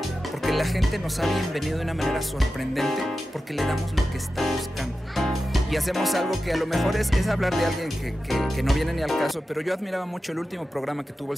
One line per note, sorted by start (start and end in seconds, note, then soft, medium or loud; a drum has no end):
0.03 0.22 F1 medium
0.03 closed hi-hat loud
0.25 cross-stick medium
0.43 0.61 G#1 medium
0.43 0.56 C4 medium
0.43 0.56 D#4 medium
0.43 0.56 G4 medium
0.43 0.56 G#4 loud
0.43 closed hi-hat medium
0.63 0.80 A#1 medium
0.63 closed hi-hat medium
0.82 1.17 G#1 medium
0.82 kick loud
0.82 cross-stick loud
0.82 closed hi-hat medium
1.21 1.39 G1 medium
1.21 1.35 C4 loud
1.21 1.35 D#4 medium
1.21 1.35 G4 medium
1.21 1.35 G#4 loud
1.21 open hi-hat medium
1.43 closed hi-hat medium
1.62 2.01 F1 medium
1.62 closed hi-hat medium
2.00 2.70 G#1 loud
2.00 2.13 C4 medium
2.00 2.14 D#4 medium
2.00 2.14 G4 medium
2.00 2.14 G#4 loud
2.00 closed hi-hat medium
2.21 closed hi-hat medium
2.40 kick loud
2.40 cross-stick loud
2.40 closed hi-hat loud
2.78 2.92 C4 loud
2.78 2.92 D#4 medium
2.78 2.92 G4 medium
2.78 2.92 G#4 loud
2.78 open hi-hat soft
2.99 3.12 C4 medium
2.99 3.12 D#4 medium
2.99 3.12 G4 medium
2.99 3.12 G#4 medium
2.99 closed hi-hat medium
3.18 closed hi-hat medium
3.58 3.93 G1 medium
3.58 3.71 C4 loud
3.58 3.71 D#4 medium
3.58 3.71 G4 medium
3.58 3.71 G#4 loud
3.58 closed hi-hat medium
3.78 closed hi-hat medium
3.97 4.77 F1 loud
3.97 kick medium
3.97 cross-stick loud
3.97 closed hi-hat medium
4.37 4.50 C4 medium
4.37 4.50 D#4 medium
4.37 4.50 G4 medium
4.37 4.50 G#4 loud
4.37 open hi-hat medium
4.58 closed hi-hat medium
4.77 5.12 A#1 loud
4.77 closed hi-hat loud
5.16 5.85 C2 loud
5.16 5.29 C4 medium
5.16 5.29 D#4 medium
5.16 5.29 F4 medium
5.16 5.29 G#4 loud
5.16 closed hi-hat medium
5.35 closed hi-hat medium
5.55 kick loud
5.55 cross-stick loud
5.55 closed hi-hat loud
5.94 6.08 C4 loud
5.94 6.08 D#4 loud
5.94 6.08 F4 medium
5.94 6.08 G#4 loud
5.94 closed hi-hat medium
6.15 6.27 C4 medium
6.15 6.28 D#4 medium
6.15 6.28 F4 medium
6.15 6.28 G#4 medium
6.15 closed hi-hat medium
6.33 6.52 G#1 medium
6.33 closed hi-hat medium
6.55 cross-stick medium
6.73 6.91 A#1 loud
6.73 6.86 C4 loud
6.73 6.86 D#4 medium
6.73 6.87 F4 medium
6.73 6.87 G#4 loud
6.73 closed hi-hat medium
6.92 7.10 C2 medium
6.92 closed hi-hat soft
7.12 7.47 A#1 loud
7.12 kick loud
7.12 cross-stick loud
7.12 closed hi-hat medium
7.52 7.70 G1 medium
7.52 7.65 C4 loud
7.52 7.65 D#4 loud
7.52 7.65 F4 medium
7.52 7.65 G#4 loud
7.52 open hi-hat medium
7.72 closed hi-hat medium
7.91 8.26 G#1 medium
7.91 closed hi-hat medium
8.30 9.01 C2 loud
8.30 8.43 C4 medium
8.30 8.43 D#4 medium
8.30 8.43 G4 medium
8.30 8.44 A#4 medium
8.30 closed hi-hat medium
8.50 closed hi-hat medium
8.69 kick loud
8.69 cross-stick loud
8.69 closed hi-hat loud
9.08 9.22 C4 medium
9.08 9.22 D#4 loud
9.08 9.22 G4 medium
9.08 9.23 A#4 loud
9.08 closed hi-hat medium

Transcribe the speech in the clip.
porque la gente nos ha bienvenido de una manera sorprendente porque le damos lo que está buscando. Y hacemos algo que a lo mejor es, es hablar de alguien que, que, que, no viene ni al caso, pero yo admiraba mucho el último programa que tuvo el